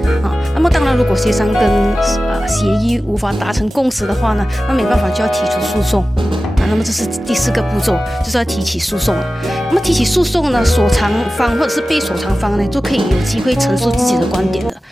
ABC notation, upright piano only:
X:1
M:4/4
L:1/8
Q:"Swing" 1/4=147
K:G#m
V:1 name="Upright piano"
[E,G,B,CG]2 z4 [E,G,B,CG]2- | [E,G,B,CG] z [E,G,B,CG]3 z3 | [F,G,B,DG] z6 [F,G,B,DG] | z6 [F,G,B,DG] z |
[E,G,B,=DG] z [E,G,B,DF]3 z3 | z [D,=G,A,C=G] z4 [D,G,A,CG] z | [D,F,G,B,F]3 [D,F,G,B,C] z4 | z4 z [D,=G,A,C=G] z [D,F,^G,B,^G]- |
[D,F,G,B,G]2 z3 [D,F,G,B,F]3 |]